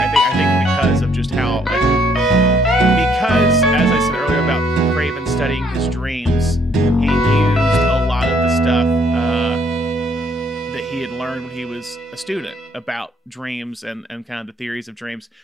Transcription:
Already playing: G#1 E5 G#5
0.16 F#5 B5
0.32 F#2 C#3 E3 A#3 C#4 F#4 E5 G#5
0.65 C#5 F#5
0.82 F#1 C#3 E3 A#3 C#4 F#4
1.31 G#1 C#3 E3 A#3 C#4 F#4
1.67 F#4 C#5
1.81 A#1 C#3 E3 A#3 C#4 F#4
2.16 B4 D#5
2.30 B1 B2 F#3 A3 D#4 F#4
2.65 B4 F#5
2.79 B2 F#3 A3 D#4 F#4
3.28 F#1 B2 F#3 A3 D#4 F#4 B4 D#5
3.63 A4 C#5
3.78 B2 F#3 A3 D#4 F#4 A4 C#5
4.13 F#4 B4
4.27 E2 E3 B3 D#4 G#4
4.76 E3 B3 D#4 G#4
5.26 B1 E3 B3 D#4 G#4
5.75 E3 B3 D#4 G#4
6.25 E1 E3 B3 D#4 G#4
6.74 F#1 E3 B3 D#4 G#4
7.08 F#4 B4
7.24 G#1 E3 B3 D#4 G#4
7.56 B4 E5
7.72 B1 E3 B3 D#4 G#4
8.21 E2 E3 B3 G#4 B4 E5

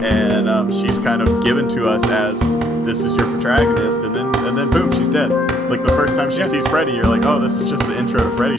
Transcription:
0.11 G3 A#3, cajon bass, cajon slap
0.30 cajon slap
0.69 G4
0.88 cajon slap
1.07 A#3, cajon slap
1.26 A#4, cajon bass, cajon slap
1.46 A#3, cajon slap
1.84 F4, cajon slap
2.03 cajon slap
2.41 D#3 A#3, cajon bass, cajon slap
2.61 cajon slap
3.00 G4
3.19 cajon slap
3.38 A#3, cajon slap
3.58 A#4, cajon bass, cajon slap
3.77 A#3, cajon slap
4.15 G4, cajon slap
4.34 cajon slap
4.72 F3 C4, cajon bass, cajon slap
4.92 cajon slap
5.30 C5
5.49 cajon slap
5.69 C4, cajon slap
5.88 C5, cajon bass, cajon slap
6.07 C4, cajon slap
6.45 G4, cajon slap
6.66 cajon slap
7.03 G3 A#3, cajon bass, cajon slap
7.23 cajon slap
7.61 G4
7.80 cajon slap
8.00 A#3
8.18 A#4, cajon bass, cajon slap
8.37 A#3, cajon slap

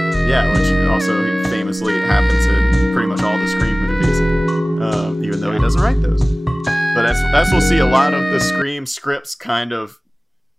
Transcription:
Already playing: E3 C#4 F#4 A#4 E5
0.12 E1 D#5, cajon slap, maracas
0.52 F#3 C#4, maracas
0.56 F#1 D#4 A#4, cajon bass
0.99 C#5, cajon slap, maracas
1.44 cajon slap, maracas
1.84 A#4, cajon slap, maracas
2.11 A#1, cajon bass
2.30 cajon slap, maracas
2.71 F#3 C#4 D#4, cajon bass, maracas
2.75 A#4
2.98 cajon slap, high woodblock
3.17 A#4, cajon slap, maracas
3.60 D#1, cajon bass, maracas
3.88 B4
4.00 E3 C#4, cajon bass, maracas
4.04 E1 F#4 G#4
4.47 cajon slap, high woodblock, maracas
4.73 cajon slap
4.92 cajon slap, maracas
5.32 cajon slap, maracas
5.59 G#1, cajon bass, high woodblock
5.78 cajon bass, maracas
6.21 cajon bass, maracas
6.47 cajon bass, high woodblock
6.64 G#5, cajon slap, maracas
7.07 E1 F#5, cajon slap, maracas
7.47 F#3 C#4, maracas
7.52 F#1 D#4 G#4, cajon bass
7.62 A#4
7.95 D#5, cajon slap, maracas
8.40 cajon slap, maracas

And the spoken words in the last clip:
yeah, which also he- famously happens in pretty much all the Scream movies, um, even though Yeah. he doesn't write those. But as as we'll see, a lot of the Scream scripts kind of